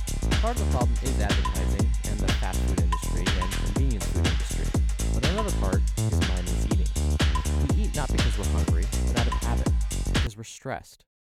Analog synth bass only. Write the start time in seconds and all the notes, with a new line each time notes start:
0.07 D1
0.22 A1
0.56 D2
1.05 B1
1.30 B1
1.55 B1
2.04 F#1
2.19 F#1
2.53 B1
3.02 E1
3.27 E1
3.51 E1
4.01 E1
4.15 E2
4.50 E1
4.99 A1
5.24 A1
5.48 A1
5.97 A2
6.12 E2
6.46 A1
6.96 D2
7.20 D2
7.45 D2
7.94 D1
8.09 A1
8.43 D2
8.92 B1
9.17 B1
9.42 B1
9.91 F#1
10.05 F#1